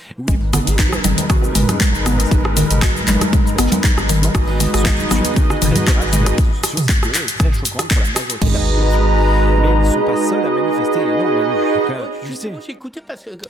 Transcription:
0.28 analog synth bass G#1, analog synth pad G#3 D#4 A#4 B4, synth pluck G#3, kick, closed hi-hat, shaker
0.53 synth pluck B3, cross-stick, open hi-hat, low conga, shaker
0.67 analog synth bass G#1, closed hi-hat, shaker
0.79 synth pluck D#4, kick, clap, closed hi-hat, shaker
0.92 cross-stick, high conga, shaker
1.04 analog synth bass G#1, synth pluck D#3, open hi-hat, high conga, shaker
1.18 closed hi-hat, high conga, shaker
1.30 synth pluck F#4, kick, cross-stick, closed hi-hat, low conga, shaker
1.44 shaker
1.55 analog synth bass G#1, synth pluck G#3, mid tom, open hi-hat, shaker
1.69 cross-stick, closed hi-hat, high conga, shaker
1.81 synth pluck G#3, kick, clap, closed hi-hat, shaker
1.94 analog synth bass G#1, shaker
2.06 synth pluck B3, cross-stick, mid tom, open hi-hat, shaker
2.20 closed hi-hat, shaker
2.31 analog synth bass G#1, synth pluck D#4, kick, closed hi-hat, shaker
2.45 cross-stick
2.57 synth pluck D#3, open hi-hat, low conga, shaker
2.71 analog synth bass G#1, closed hi-hat, mid tom, shaker
2.82 synth pluck F#4, kick, cross-stick, clap, closed hi-hat, shaker
2.96 high conga, shaker
3.07 analog synth bass G#1, synth pluck G#3, clap, open hi-hat, high conga, shaker
3.21 cross-stick, closed hi-hat, high conga, shaker
3.33 synth pluck G#3, kick, closed hi-hat, mid tom, shaker
3.47 shaker
3.58 analog synth bass G#1, synth pluck B3, cross-stick, open hi-hat, shaker
3.72 closed hi-hat, high conga, shaker
3.84 synth pluck D#4, kick, clap, closed hi-hat, shaker
3.98 analog synth bass G#1, cross-stick, shaker
4.09 synth pluck D#3, open hi-hat, high conga, shaker
4.23 closed hi-hat, shaker
4.35 analog synth bass G#1, analog synth pad B3 D#4, analog polysynth D#4 F#4 G#4 B4 D#5, synth pluck F#4, kick, cross-stick, closed hi-hat, shaker
4.60 synth pluck G#3, open hi-hat, low conga, shaker
4.74 analog synth bass G#1, analog polysynth D#4 F#4 G#4 B4 D#5, cross-stick, closed hi-hat, shaker
4.86 synth pluck G#3, kick, clap, closed hi-hat, shaker
4.99 high conga, shaker
5.11 analog synth bass G#1, synth pluck B3, cross-stick, open hi-hat, high conga, shaker
5.25 closed hi-hat, high conga, shaker
5.36 synth pluck D#4, kick, closed hi-hat, low conga, shaker
5.50 cross-stick, shaker
5.62 analog synth bass G#1, synth pluck D#3, mid tom, open hi-hat, shaker
5.75 closed hi-hat, high conga, shaker
5.87 synth pluck F#4, kick, cross-stick, clap, closed hi-hat, shaker
6.01 analog synth bass G#1, shaker
6.13 synth pluck G#3, mid tom, open hi-hat, shaker
6.26 cross-stick, closed hi-hat, shaker
6.38 kick, closed hi-hat, shaker
6.64 cross-stick, open hi-hat, shaker
6.77 closed hi-hat, mid tom, shaker
6.89 kick, clap, closed hi-hat, shaker
7.03 cross-stick, shaker
7.14 clap, open hi-hat, shaker
7.28 closed hi-hat, shaker
7.40 kick, cross-stick, closed hi-hat, mid tom, shaker
7.54 shaker
7.65 open hi-hat, shaker
7.79 cross-stick, closed hi-hat, shaker
7.91 kick, clap, closed hi-hat, shaker
8.05 shaker
8.16 cross-stick, open hi-hat, shaker
8.30 closed hi-hat, shaker
8.42 analog synth bass G#1, synth pluck G#3, analog synth pad G#3 D#4 B4 A#5, analog polysynth D#4 F#4 G#4 B4 D#5, kick, floor tom, crash

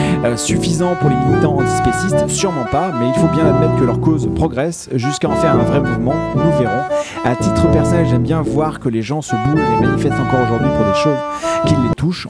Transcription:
Already playing: grand piano D2 D3 A3 B3 F#4, bandoneon D3 D4
0.48 grand piano A1 A2 D3 A3 B3 F#4
0.79 bandoneon F#4 F#5
1.01 grand piano D2 D3 F#3 A3 F#4
1.25 grand piano A1 A2 D3 F#3 A3
1.30 grand piano F#4, bandoneon G4 G5
1.58 bandoneon F#4 F#5
2.09 grand piano D2 D3 F#3 A3 F#4, bandoneon D4 D5
2.39 bandoneon E4 E5
2.65 bandoneon F#4 F#5
2.92 bandoneon E4 E5
3.16 grand piano E2 E3 G3 B3 G4
3.41 grand piano B1 B2 E3 G3 B3
3.46 grand piano G4
4.22 grand piano E2 E3 G3 B3 G4
5.03 bandoneon F#4 F#5
5.26 grand piano D2 D3 F#3 A3 D4 A4, bandoneon E4
5.31 bandoneon E5
5.51 grand piano A1 A2 F#3 A3 D4
5.55 bandoneon D4 D5, grand piano A4
5.83 bandoneon F#4 F#5
6.10 bandoneon E4 E5
6.34 grand piano D2 D3 F#3 A3 D4 A4, bandoneon D4 D5
6.64 bandoneon F#4 F#5
6.89 bandoneon D4 D5
7.16 bandoneon E4 E5
7.39 grand piano A1 A2 E3 A3 C#4 A4
7.63 grand piano E1 E2 E3 A3 C#4
7.67 grand piano A4
8.45 grand piano A1 A2 E3 A3 C#4 A4
9.29 bandoneon F#4 F#5
9.53 grand piano D2 D3 F#3 A3 D4 A4, bandoneon A4 A5
9.77 grand piano A1 A2 F#3 A3 D4 A4
9.82 bandoneon G4 G5
10.10 bandoneon F#4 F#5
10.59 grand piano D2 D3 F#3 A3 D4 A4
10.63 bandoneon D4 D5
11.43 bandoneon E4 E5
11.64 grand piano G1 G2 E3 B3 D4 G4
11.89 grand piano E3 B3

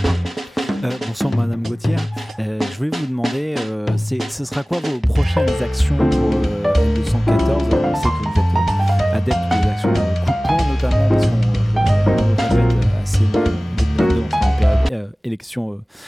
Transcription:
0.04 upright bass F2, snare
0.25 snare
0.37 snare, hi-hat pedal
0.57 snare
0.69 high tom
0.89 snare
1.01 snare, hi-hat pedal
1.21 high tom
1.33 floor tom
1.53 floor tom
1.65 floor tom, hi-hat pedal
1.85 floor tom
1.97 snare
2.17 snare
2.29 hi-hat pedal
2.61 snare
2.92 snare, hi-hat pedal
3.24 snare
3.56 snare, hi-hat pedal
3.87 floor tom
4.20 snare, hi-hat pedal
4.51 snare
4.72 snare
4.84 snare, hi-hat pedal
5.04 kick
5.15 upright bass F2, kick, crash
5.37 grand piano C5
5.47 upright bass C2, grand piano A4, kick, hi-hat pedal, ride
5.79 upright bass D2, kick, ride
5.99 grand piano D3 F3 A3 C4
6.11 upright bass C2, kick, hi-hat pedal, ride
6.32 ride
6.43 upright bass E2, kick, ride
6.64 grand piano D5
6.75 upright bass D2, grand piano A#4, kick, hi-hat pedal, ride
6.95 ride
7.07 upright bass A1, kick, ride
7.27 grand piano F3 G3 C#4 E4
7.39 upright bass C#2, kick, hi-hat pedal, ride
7.60 ride
7.71 upright bass D2, grand piano F3 A3 C4 D4 C5, kick, ride
7.84 grand piano F5
7.94 grand piano A5
8.03 upright bass D#2, grand piano C6, kick, hi-hat pedal, ride
8.23 grand piano A#5, ride
8.35 upright bass F2, grand piano A5, kick, ride
8.55 grand piano A#5
8.67 upright bass G2, grand piano A5, kick, hi-hat pedal, ride
8.79 grand piano G5
8.88 grand piano F5, ride
8.99 upright bass F#2, grand piano D#5, kick, ride
9.30 upright bass F2, grand piano F5, kick, hi-hat pedal, ride
9.51 grand piano F#5, snare, ride
9.62 upright bass G#2, kick, ride
9.84 grand piano F#3 A#3 C4 F4
9.94 upright bass F2, grand piano D#5, kick, hi-hat pedal, ride
10.16 ride
10.27 upright bass C#2, grand piano F5, kick, ride
10.44 grand piano G5
10.49 grand piano G#5
10.58 upright bass C2, kick, hi-hat pedal, ride
10.79 ride
10.91 upright bass G#1, grand piano D#5, kick, ride
11.10 grand piano F3 G#3 C4 D#4
11.22 upright bass A#1, kick, hi-hat pedal, ride
11.42 ride
11.54 upright bass A1, kick, ride
11.76 grand piano G5
11.85 upright bass G1, grand piano D#5, kick, hi-hat pedal, ride
12.06 grand piano F#3 A#3 C4 D#4 C5
12.17 upright bass G#1, kick, ride
12.37 grand piano F5, muted upright bass stroke, snare, ride
12.49 upright bass A#1, grand piano F#3 A#3 C4 F4, hi-hat pedal
12.70 ride
12.81 upright bass G1, kick, ride
13.13 upright bass G2, kick, hi-hat pedal, ride
13.33 grand piano A3 A#3 D4 F4, muted upright bass stroke, ride
13.45 upright bass F2, kick, ride
13.77 upright bass D2, kick, hi-hat pedal, ride
13.98 grand piano F#3 A#3 C#4 F#4, ride
14.09 upright bass D#2, kick, ride
14.31 grand piano G#5, ride
14.41 upright bass C#2, grand piano F#5, kick, hi-hat pedal, ride
14.62 grand piano E5, kick, ride
14.73 upright bass C2
14.85 snare

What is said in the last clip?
hein. Euh, bonsoir Madame Gauthier. Euh, je voulais vous demander, euh, c'est, ce sera quoi vos prochaines actions pour euh, L214 On sait que vous êtes euh, adepte des actions euh, coup de poing, notamment parce qu'on euh, on le répète assez, mais en 2022 on sera en période euh, élection, euh,